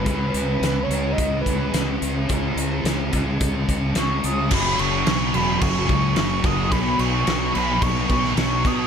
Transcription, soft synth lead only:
\new Staff \with { instrumentName = "Soft synth lead" } { \time 4/4 \key cis \minor \tempo 4 = 108 b'4 b'8 cis''8 dis''8 b'4 r8 | r2. cis'''8 dis'''8 | b''8 cis'''8 cis'''8 b''8 cis'''8 cis'''8 cis'''8 dis'''8 | b''8 cis'''8 cis'''8 b''8 cis'''4 cis'''8 dis'''8 | }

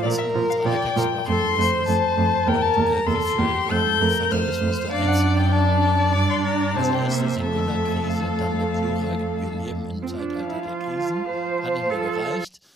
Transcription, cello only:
\new Staff \with { instrumentName = "Cello" } { \clef bass \time 4/4 \key f \major \tempo 4 = 97 bes,8 bes,8 bes,8 bes,8 f,8 f,8 f,8 f,8 | e,8 e,8 e,8 e,8 f,8 f,8 f,8 f,8 | fis,2 g,4 c4 | f,2.~ f,8 r8 |
c'16 d'8 e'16 f'4 c''4 a'4 | }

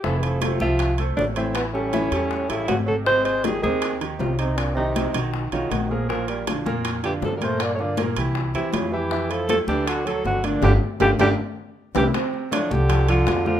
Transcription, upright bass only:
\new Staff \with { instrumentName = "Upright bass" } { \clef bass \time 4/4 \key f \major \tempo 4 = 159 f,,4. c,4. a,,4~ | a,,4. e,4 a,,8 aes,,4~ | aes,,4. ees,4. c,4~ | c,4. b,,4 b,,8 bes,,4~ |
bes,,4. f,4. g,4~ | g,4. c,4 e,8 f,4~ | f,4. d,4. g,,4 | g,,8 r8 g,,8 g,,8 r4. c,8 |
r4. c,4. f,4 | }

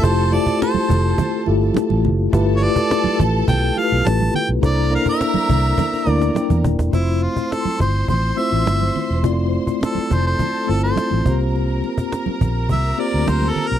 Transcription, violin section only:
\new Staff \with { instrumentName = "Violin section" } { \time 4/4 \key f \major \tempo 4 = 104 <a' a''>2.~ <a' a''>8 r8 | <a' a''>2.~ <a' a''>8 r8 | <bes' bes''>2.~ <bes' bes''>8 r8 | <c'' c'''>1~ |
<c'' c'''>4. <a' a''>2 <bes' bes''>8~ | <bes' bes''>1 | }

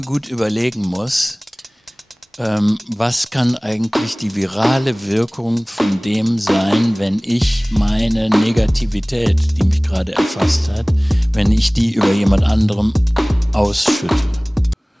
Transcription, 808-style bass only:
\new Staff \with { instrumentName = "808-style bass" } { \clef bass \time 4/4 \key a \mixolydian \tempo 4 = 130 r1 | r1 | r1 | r1 |
e,,8. e,,4 r8. e,,16 e,,4~ e,,16 | d,8. d,4 r8. d,4 cis,8 | a,,8. a,,8. a,16 r8. a,,16 cis,8 a,16. cis,16. | a,,8. a,,8 cis,16 a,,16 r8. a,,4 a,,8 | }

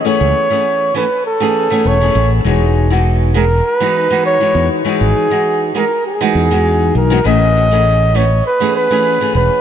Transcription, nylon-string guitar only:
\new Staff \with { instrumentName = "Nylon-string guitar" } { \time 4/4 \key a \lydian \tempo 4 = 100 <e a b cis' gis'>8. <e a b cis' gis'>8. <e a b cis' a'>16 r8 <e a b cis' gis'>8 <e a b cis' gis'>8 <e a b cis' gis'>8. | <e gis b dis' fis'>8. <e gis b dis' fis'>8. <e gis b dis' gis'>16 r8 <e gis b dis' fis'>8 <e gis b dis' fis'>8 <e gis b dis' fis'>8. | <e gis b dis' fis'>8. <e gis b dis' fis'>8. <e gis b dis' gis'>16 r8 <e gis b dis' fis'>8 <e gis b dis' fis'>4 <e gis b dis' fis'>16 | <e a b cis' gis'>8. <e a b cis' gis'>8. <e a b cis' a'>16 r8 <e a b cis' gis'>8 <e a b cis' gis'>8 <e a b cis' gis'>8. | }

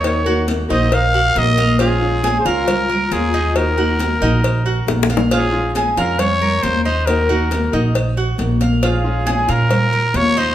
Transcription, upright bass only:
\new Staff \with { instrumentName = "Upright bass" } { \clef bass \time 4/4 \key bes \minor \tempo 4 = 136 ees,4. bes,,4. bes,,4~ | bes,,4. des,4. ees,4~ | ees,4. bes,,4. bes,,4~ | bes,,4. f,4. ees,4~ |
ees,4. bes,,4. bes,,4~ | bes,,4. bes,4. ees,4 | }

